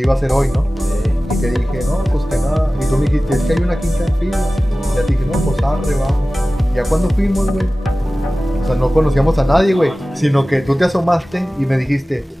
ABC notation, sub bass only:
X:1
M:4/4
L:1/16
Q:1/4=119
K:Em
V:1 name="Sub bass" clef=bass
z2 E,,,2 z2 E,,,2 z D,,, E,,,2 z2 E,,,2 | z2 E,,,2 z2 E,,,2 z D,,, E,,,2 z2 E,,,2 | z2 E,,,2 z2 E,,,2 z D,,, E,,,2 z2 E,,,2 | z2 E,,,2 z2 E,,,2 z D,,, E,,,2 z2 E,,,2- |
E,,,12 z4 | z16 |]